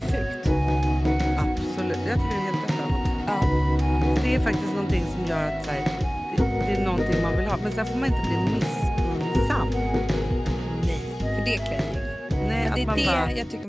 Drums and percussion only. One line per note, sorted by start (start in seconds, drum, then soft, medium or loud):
0.08 kick medium
0.08 ride medium
0.46 kick loud
0.46 ride medium
0.68 snare soft
0.83 ride medium
1.05 snare medium
1.20 snare loud
1.20 ride medium
1.41 kick medium
1.57 ride medium
1.78 ride soft
1.94 ride medium
2.15 kick medium
2.31 ride medium
2.54 snare medium
2.68 snare loud
2.68 ride medium
2.90 kick loud
3.05 kick medium
3.05 ride medium
3.28 snare soft
3.42 kick loud
3.42 ride medium
3.79 ride medium
4.02 snare soft
4.16 snare loud
4.16 ride medium
4.37 kick medium
4.53 snare medium
4.53 ride medium
4.89 kick loud
4.89 open hi-hat medium
5.27 ride medium
5.64 ride loud
5.86 snare loud
6.01 kick medium
6.01 ride medium
6.38 kick loud
6.38 ride medium
6.61 snare soft
6.75 ride medium
6.98 snare soft
7.12 snare loud
7.12 ride medium
7.34 kick medium
7.50 ride medium
7.72 ride soft
7.87 ride medium
8.08 kick medium
8.24 ride medium
8.47 snare medium
8.61 snare loud
8.61 ride medium
8.83 kick loud
8.98 kick medium
8.98 ride medium
9.21 snare soft
9.35 kick loud
9.35 ride medium
9.72 ride medium
9.94 snare soft
10.09 snare loud
10.09 ride medium
10.31 kick medium
10.46 snare medium
10.46 ride medium
10.83 kick loud
10.83 open hi-hat medium
11.20 ride medium
11.57 ride medium
11.79 snare loud
11.94 kick medium
11.94 ride medium
12.31 kick loud
12.31 ride medium
12.53 snare soft
12.68 ride medium
12.90 snare medium
13.04 snare loud
13.04 ride medium
13.26 kick loud
13.41 ride medium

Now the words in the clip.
fult. Absolut. Jag tycker det är helt rätt Amanda. Ja. För det är faktiskt någonting som gör att så här, det, det är någonting man vill ha. Men sen får man inte bli missunnsam. Nej, för det klär ju ingen. Nej, men det är det bara- jag tycker